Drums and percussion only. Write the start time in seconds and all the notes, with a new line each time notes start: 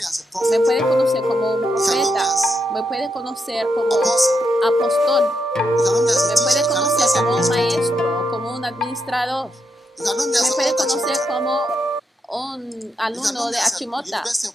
0.82 high woodblock
1.63 low woodblock
2.43 high woodblock
4.02 high woodblock
4.82 low woodblock
5.59 high woodblock
7.18 high woodblock
7.99 low woodblock
8.81 high woodblock
10.43 high woodblock
11.28 low woodblock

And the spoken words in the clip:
me puede conocer como un profeta, me puede conocer como. Apóstol, me puede conocer como un maestro, como un administrador, me puede conocer como un alumno de Achimota